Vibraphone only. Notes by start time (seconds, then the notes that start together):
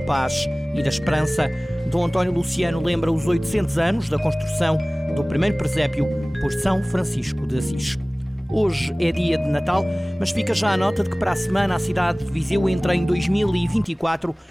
Already playing: C5
0.15 D5
0.78 A#4
1.03 A#4
1.08 A4
1.39 C5
2.02 C#5
4.18 D#5
4.80 D5
5.42 C5
5.73 C5
6.35 G#4
9.14 D#5
9.76 D5
10.37 C5
10.68 A#4
11.28 A4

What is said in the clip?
Paz e da Esperança, Dom António Luciano lembra os 800 anos da construção do primeiro presépio por São Francisco de Assis. Hoje é dia de Natal, mas fica já a nota de que para a semana a cidade de Viseu entra em 2024